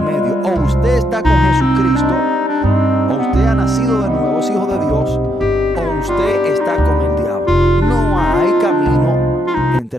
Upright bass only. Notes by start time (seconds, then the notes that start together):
0.56 C2
1.25 C2
2.64 G2
3.33 C2
4.71 G2
4.89 C2
5.07 B1
5.24 G1
5.41 G1
6.78 D2
7.48 F1
8.86 C2
9.57 C2